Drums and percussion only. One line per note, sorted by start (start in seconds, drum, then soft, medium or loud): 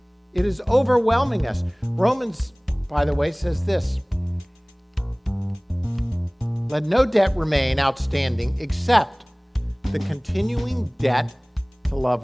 0.38 kick medium
0.38 closed hi-hat medium
0.53 closed hi-hat soft
0.67 kick medium
0.67 closed hi-hat soft
0.83 closed hi-hat soft
0.96 closed hi-hat medium
1.12 closed hi-hat soft
1.25 closed hi-hat soft
1.40 kick medium
1.54 closed hi-hat medium
1.69 closed hi-hat soft
1.83 closed hi-hat soft
1.98 closed hi-hat soft
2.11 closed hi-hat medium
2.26 closed hi-hat soft
2.40 kick medium
2.40 closed hi-hat soft
2.55 closed hi-hat soft
2.68 kick medium
2.68 closed hi-hat medium
2.84 closed hi-hat soft
2.97 kick medium
2.97 closed hi-hat soft
3.12 kick medium
3.12 closed hi-hat soft
3.27 closed hi-hat medium
3.41 closed hi-hat soft
3.54 closed hi-hat soft
3.69 closed hi-hat soft
3.83 closed hi-hat medium
3.98 closed hi-hat soft
4.12 kick medium
4.12 closed hi-hat soft
4.27 closed hi-hat soft
4.40 closed hi-hat medium
4.55 closed hi-hat soft
4.68 closed hi-hat soft
4.97 kick medium
4.97 closed hi-hat medium
5.12 closed hi-hat soft
5.26 kick medium
5.26 closed hi-hat soft
5.41 closed hi-hat soft
5.55 closed hi-hat medium
5.70 closed hi-hat soft
5.83 open hi-hat medium
5.98 kick medium
6.12 closed hi-hat medium
6.27 closed hi-hat soft
6.41 closed hi-hat soft
6.56 closed hi-hat soft
6.69 closed hi-hat medium
6.84 closed hi-hat soft
6.98 kick medium
6.98 closed hi-hat soft
7.13 closed hi-hat soft
7.26 kick medium
7.26 closed hi-hat medium
7.42 closed hi-hat soft
7.55 kick medium
7.55 closed hi-hat soft
7.70 kick medium
7.70 closed hi-hat soft
7.84 closed hi-hat medium
7.99 closed hi-hat soft
8.13 closed hi-hat soft
8.28 closed hi-hat soft
8.41 closed hi-hat medium
8.56 closed hi-hat soft
8.70 kick medium
8.70 closed hi-hat soft
8.84 closed hi-hat soft
8.98 closed hi-hat medium
9.13 closed hi-hat soft
9.26 closed hi-hat soft
9.55 kick medium
9.55 closed hi-hat medium
9.70 closed hi-hat soft
9.84 kick medium
9.84 snare medium
9.84 closed hi-hat soft
9.99 snare medium
9.99 closed hi-hat soft
10.13 closed hi-hat medium
10.28 closed hi-hat soft
10.42 open hi-hat medium
10.57 kick medium
10.57 snare medium
10.70 closed hi-hat medium
10.86 closed hi-hat soft
10.99 closed hi-hat soft
11.15 closed hi-hat soft
11.28 closed hi-hat medium
11.43 closed hi-hat soft
11.57 kick medium
11.57 closed hi-hat soft
11.72 closed hi-hat soft
11.85 kick medium
11.85 closed hi-hat medium
12.01 closed hi-hat soft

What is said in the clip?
It is overwhelming us. Romans, by the way, says this Let no debt remain outstanding except the continuing debt to love